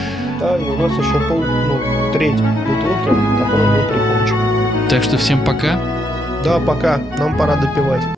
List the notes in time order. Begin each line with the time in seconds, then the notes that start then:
Already playing: F#1 F#2 A3 C#4 C#5
0.06 A5
0.15 F#1 F#2 B3 F#5
0.26 A5
0.37 F#5
0.48 A5
0.57 C#2 C#3 A3 C#4 C#6
0.69 A5
0.78 E4 E5 C#6
0.89 F#4 F#5 A5
0.98 C#2 C#3 G#4 G#5 C#6
1.10 A5
1.20 A4 A5 C#6
1.30 A5
1.39 B1 B2 G#3 D#4 B4 B5
1.50 G#5
1.59 B5
1.71 G#5
1.81 B1 B2 G#3 C#5 B5 C#6
1.91 G#5
2.01 B5
2.12 G#5
2.22 A1 A2 A3 A5
2.26 A3 C#4
2.33 F#5
2.44 C#4 C#5 A5
2.54 D#4 D#5 F#5
2.65 A1 A2 C#4 E4 E5 A5
2.73 F#5
2.84 F#4 F#5 A5
2.95 F#5
3.05 G#1 G#2 G#3 B3 E4 G#4 G#5
3.16 E5
3.25 G#5
3.37 E5
3.46 G#1 G#2 D#4 B4 G#5 B5
3.56 E5
3.66 G#5
3.76 E5
3.88 A1 A2 C#4 A4 F#5 A5
3.92 F#3 F#4
4.31 F#3 B3 F#4 F#5
4.74 D#4 D#5
5.16 F#3 A3 C#4 F#4 C#5 F#5
5.60 B1 B2 F#3 B3 E4 B4 E5
6.05 D#3
6.17 E3
6.25 F#3
6.47 B1 B2 G#3 D#5
6.70 A3
7.11 F#3 B3 F#4 F#5
7.31 E1 E2 G#3 B3 E4 G#4 G#5
7.54 B3 E4
7.75 E1 E2 B3 E4
7.95 A3 B3 E4 A4 A5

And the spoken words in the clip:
Да, и у нас еще пол, ну, треть бутылки, которую мы прикончим. Так что всем пока. Да, пока. Нам пора допивать.